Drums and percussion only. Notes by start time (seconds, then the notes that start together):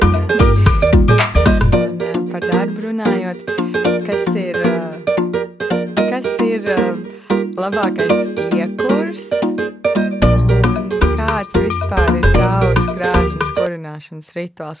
0.02 cross-stick, high agogo, shaker
0.13 low woodblock, shaker
0.29 shaker
0.39 kick, open hi-hat, high agogo, shaker
0.55 shaker
0.66 kick, cross-stick, high agogo, shaker
0.81 shaker
0.93 kick, shaker
1.08 mid tom, high agogo, shaker
1.19 clap, low woodblock, shaker
1.35 high agogo, shaker
1.46 kick, cross-stick, open hi-hat, shaker
1.61 cross-stick, mid tom, shaker
10.22 high agogo, shaker
10.38 shaker
10.48 shaker
10.64 cross-stick, high agogo, shaker
10.75 low woodblock, shaker
10.91 shaker
11.01 cross-stick, high agogo, shaker
11.17 shaker
11.28 cross-stick, high agogo, shaker
11.43 shaker
11.55 shaker
11.70 high agogo, shaker
11.81 low woodblock, shaker
11.97 high agogo, shaker
12.08 cross-stick, shaker
12.23 cross-stick, shaker
12.34 high agogo, shaker
12.50 shaker
12.61 shaker
12.76 cross-stick, high agogo, shaker
12.87 low woodblock, shaker
13.03 shaker
13.13 cross-stick, high agogo, shaker
13.29 shaker
13.40 cross-stick, high agogo, shaker
13.55 shaker